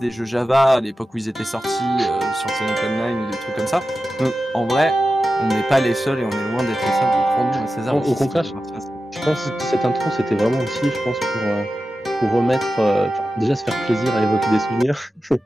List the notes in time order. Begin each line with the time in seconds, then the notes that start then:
Already playing: G3 G4
1.35 F4
1.64 G4
2.21 A#4
2.48 C5
2.68 F5
2.76 D5
3.32 C5
3.59 C5
3.67 C5
3.74 C5
3.81 C5
3.89 C5
3.95 C5
4.04 C5
4.10 C5
4.19 C5
4.25 C5
4.70 G4
5.24 A#4
5.50 C5
5.77 D5
6.31 A#4
6.59 C5 C6
6.67 G5 A#5
6.73 D5 F5
6.78 G3 C5
6.83 G4 A#4
7.12 D4
9.16 F3
9.22 F4
9.60 G4
10.00 A#4
10.39 C5
10.46 C5
10.53 C5
10.60 C5
10.67 C5
10.75 C5
10.83 C5
10.95 C5
11.21 A#4
12.05 G4
12.53 A#4
12.61 G4
13.67 F3 F4
14.06 G4
14.42 A#4